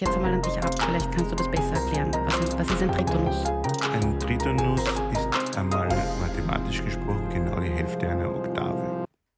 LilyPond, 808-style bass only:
\new Staff \with { instrumentName = "808-style bass" } { \clef bass \time 4/4 \key f \minor \tempo 4 = 159 f,,8 f,,2 f,,4. | f,,8 c,2~ c,8 f,,8 f,8 | des,8 des,4 des16 r8. des,4. | aes,,8 aes,,4. r4. f,,8~ |
f,,1 | r1 | }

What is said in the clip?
jetzt einmal an dich ab. Vielleicht kannst du das besser erklären. Was, was ist ein Tritonus? Ein Tritonus ist einmal mathematisch gesprochen genau die Hälfte einer Oktave.